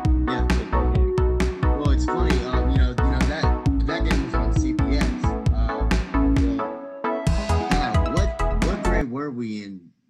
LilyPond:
<<
  \new Staff \with { instrumentName = "Analog polysynth" } { \time 4/4 \key e \major \tempo 4 = 133 r8 <b dis' fis' a'>8 r8 <b dis' fis' a'>8 r8 <b dis' fis' a'>8 r8 <b dis' fis' a'>8 | r8 <b dis' fis' a'>8 r8 <b dis' fis' a'>8 r8 <b dis' fis' a'>8 r8 <b dis' fis' a'>8 | r8 <b cis' e' a'>8 r8 <b cis' e' a'>8 r8 <b cis' e' a'>8 r8 <b cis' e' a'>8 | r8 <b cis' e' a'>8 r8 <b cis' e' a'>8 r8 <b cis' e' a'>8 r8 <b cis' e' a'>8 |
r8 <gis b e' gis'>8 r8 <gis b e' gis'>8 r8 <gis b e' gis'>8 r8 <a cis' fis' a'>8 | }
  \new Staff \with { instrumentName = "Soft synth lead" } { \time 4/4 \key e \major dis'8 fis'4 fis'2 dis'8 | dis'8 fis'4 r2 r8 | cis'8 e'4. dis'8 cis'8 b8 a8 | b4 r8 cis'8 cis'8 cis''8 cis''8 e''8~ |
e''8 fis''4 e''4. dis''4 | }
  \new Staff \with { instrumentName = "Synth arpeggio sound" } { \time 4/4 \key e \major r1 | r1 | r1 | r1 |
e16 gis16 b16 e'16 r16 gis''16 b''16 e'''16 b''16 r16 e''16 r16 b16 gis16 fis16 a16 | }
  \new Staff \with { instrumentName = "Analog synth bass" } { \clef bass \time 4/4 \key e \major b,,16 b,,16 r16 b,,16 b,,16 r16 b,,16 b,,16 b,,16 r16 b,,16 b,,16 b,,16 r16 b,,16 r16 | b,,16 b,,16 r16 b,,16 b,,16 r16 b,,16 b,,16 b,,16 r16 b,,16 b,,16 b,,16 r16 b,,16 r16 | a,,16 a,,16 r16 a,,16 a,,16 r16 a,,16 a,,16 a,,16 r16 a,,16 a,,16 a,,16 r16 a,,16 r16 | a,,16 a,,16 r16 a,,16 a,,16 r16 a,,16 a,,16 r2 |
e,,16 r16 e,16 r16 e,,16 r16 e,16 r16 e,,16 r16 e,,16 e,,16 gis,,16 r16 fis,,8 | }
  \new DrumStaff \with { instrumentName = "Drums" } \drummode { \time 4/4 bd4 sn4 bd8 bd8 sn8 bd8 | bd4 sn4 bd8 bd8 sn8 bd8 | bd4 sn4 bd8 bd8 sn8 bd8 | bd4 sn4 <bd sn>4 r4 |
<cymc hh bd>8 hh8 <hh sn>8 <hh bd>8 <hh bd>8 hh8 <hh sn>8 hh8 | }
>>